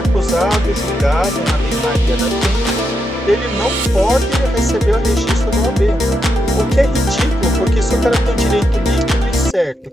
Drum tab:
CC |----------------|----------------|x---------------|----------------|
HH |x-oxxxoxxxoxx-ox|xxoxxxox--------|x-oxxxoxxxoxxxox|x-oxxxoxxxoxoxox|
CP |----x-------x---|----x-x---------|----x-------x---|----x-------x---|
BD |o---o---o---o---|o---o-----------|o---o---o---o---|o---o---o---o---|

CC |----------------|
HH |x-oxxxoxxxoxxxox|
CP |----x-------x---|
BD |o---o---o---o---|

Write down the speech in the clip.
acusado, julgado na Lei Maria da Penha, ele não pode receber o registro da OAB. O que é ridículo, porque se o cara tem um direito líquido e certo,